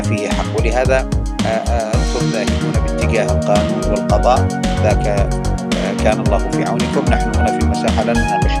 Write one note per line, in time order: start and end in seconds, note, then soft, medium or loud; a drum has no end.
0.00 1.89 G#3 medium
0.00 1.89 C#4 medium
0.00 1.89 D#4 medium
0.00 1.89 G#4 medium
0.00 1.66 D#5 medium
0.04 0.14 G#2 loud
0.04 closed hi-hat medium
0.18 closed hi-hat soft
0.31 0.41 G#1 loud
0.31 snare loud
0.31 closed hi-hat medium
0.45 0.55 G#2 medium
0.45 closed hi-hat medium
0.58 0.68 G#1 loud
0.58 kick medium
0.58 closed hi-hat medium
0.72 closed hi-hat medium
0.85 0.95 G#1 loud
0.85 kick medium
0.85 closed hi-hat medium
0.99 closed hi-hat medium
1.12 1.22 G#1 medium
1.12 kick loud
1.12 closed hi-hat medium
1.26 closed hi-hat soft
1.39 1.49 G#1 medium
1.39 snare loud
1.39 closed hi-hat medium
1.53 closed hi-hat soft
1.66 1.76 C#2 medium
1.66 closed hi-hat medium
1.80 closed hi-hat medium
1.93 2.03 D#2 loud
1.93 4.08 D#3 medium
1.93 8.38 F#3 medium
1.93 8.38 A#3 medium
1.93 4.06 A#3 medium
1.93 4.06 D#4 medium
1.93 4.06 F#4 medium
1.93 4.06 A#4 medium
1.93 2.04 D#5 loud
1.93 kick loud
1.93 closed hi-hat medium
1.93 crash medium
2.07 closed hi-hat soft
2.20 2.30 D#3 medium
2.20 2.31 A#3 medium
2.20 closed hi-hat medium
2.34 2.44 D#3 medium
2.34 closed hi-hat medium
2.47 2.57 D#2 loud
2.47 2.58 D#5 medium
2.47 snare loud
2.47 closed hi-hat medium
2.61 2.71 D#3 loud
2.61 2.71 F#4 medium
2.61 closed hi-hat medium
2.74 2.85 D#2 medium
2.74 2.85 A#3 medium
2.74 3.03 C#5 medium
2.74 kick medium
2.74 closed hi-hat medium
2.88 2.98 D#3 medium
2.88 closed hi-hat medium
3.01 3.11 D#2 loud
3.01 3.55 D#5 loud
3.01 3.12 D#5 medium
3.01 closed hi-hat medium
3.15 3.25 F#4 medium
3.15 closed hi-hat medium
3.28 3.38 D#2 loud
3.28 3.39 A#3 medium
3.28 closed hi-hat medium
3.42 3.52 D#3 medium
3.42 closed hi-hat soft
3.55 3.65 D#2 loud
3.55 4.06 D#5 loud
3.55 3.66 D#5 medium
3.55 snare loud
3.55 closed hi-hat medium
3.69 3.80 F#4 medium
3.69 closed hi-hat soft
3.82 3.92 F1 medium
3.82 3.93 A#3 medium
3.82 closed hi-hat medium
3.96 4.07 D#3 medium
3.96 closed hi-hat medium
4.10 4.20 F#1 loud
4.10 6.24 C#3 medium
4.10 6.22 A#3 medium
4.10 6.22 C#4 medium
4.10 6.22 F#4 medium
4.10 6.22 A#4 medium
4.10 4.20 C#5 loud
4.10 5.95 F#5 loud
4.10 kick loud
4.10 closed hi-hat medium
4.23 closed hi-hat soft
4.36 4.47 F#2 loud
4.36 4.47 A#3 medium
4.36 closed hi-hat medium
4.50 4.61 C#3 medium
4.50 closed hi-hat medium
4.63 4.74 F#1 loud
4.63 4.74 C#5 medium
4.63 snare loud
4.63 closed hi-hat medium
4.77 4.87 F#2 loud
4.77 4.88 F#4 medium
4.77 closed hi-hat medium
4.90 5.01 F#1 loud
4.90 5.01 A#3 medium
4.90 kick medium
4.90 closed hi-hat medium
5.04 5.15 C#3 medium
5.04 closed hi-hat medium
5.17 5.28 F#1 loud
5.17 5.28 C#5 medium
5.17 kick medium
5.17 closed hi-hat medium
5.31 5.42 F#4 medium
5.31 closed hi-hat medium
5.45 5.55 F#1 loud
5.45 5.55 A#3 medium
5.45 closed hi-hat medium
5.58 5.69 C#3 medium
5.58 closed hi-hat soft
5.72 5.82 F#1 loud
5.72 5.82 C#5 medium
5.72 snare loud
5.72 closed hi-hat medium
5.85 5.96 F#4 medium
5.85 closed hi-hat soft
5.99 6.09 C#2 medium
5.99 6.09 A#3 medium
5.99 closed hi-hat medium
6.12 6.23 C#3 medium
6.12 closed hi-hat medium
6.26 6.36 D#2 loud
6.26 8.60 D#3 medium
6.26 8.38 A#3 medium
6.26 8.38 D#4 medium
6.26 8.38 F#4 medium
6.26 8.38 A#4 medium
6.26 6.36 D#5 loud
6.26 kick loud
6.26 closed hi-hat medium
6.39 closed hi-hat soft
6.53 6.63 D#3 loud
6.53 6.63 A#3 medium
6.53 closed hi-hat medium
6.66 6.77 D#3 medium
6.66 closed hi-hat medium
6.80 6.90 D#2 loud
6.80 6.90 D#5 medium
6.80 snare loud
6.80 closed hi-hat medium
6.93 7.03 D#3 loud
6.93 7.04 F#4 medium
6.93 closed hi-hat medium
7.07 7.17 D#2 loud
7.07 7.17 A#3 medium
7.07 7.32 F#5 loud
7.07 kick medium
7.07 closed hi-hat medium
7.20 7.31 D#3 medium
7.20 closed hi-hat medium
7.34 7.44 D#2 loud
7.34 7.44 D#5 medium
7.34 7.84 F#5 loud
7.34 closed hi-hat medium
7.48 7.58 F#4 medium
7.48 closed hi-hat medium
7.61 7.71 D#2 loud
7.61 7.71 A#3 medium
7.61 closed hi-hat medium
7.74 7.85 D#3 medium
7.74 closed hi-hat soft
7.88 7.98 D#2 loud
7.88 7.98 D#5 medium
7.88 snare loud
7.88 closed hi-hat medium
8.01 8.12 F#4 medium
8.01 closed hi-hat soft
8.15 8.25 F#1 medium
8.15 8.25 A#3 medium
8.15 8.60 G#5 loud
8.15 open hi-hat medium
8.28 8.39 D#3 medium
8.28 closed hi-hat medium
8.42 8.52 G#1 loud
8.42 8.60 G#3 medium
8.42 8.60 C#4 medium
8.42 8.60 D#4 medium
8.42 8.60 G#4 medium
8.42 8.60 C#5 medium
8.42 8.52 D#5 loud
8.42 kick loud
8.42 closed hi-hat medium
8.56 closed hi-hat medium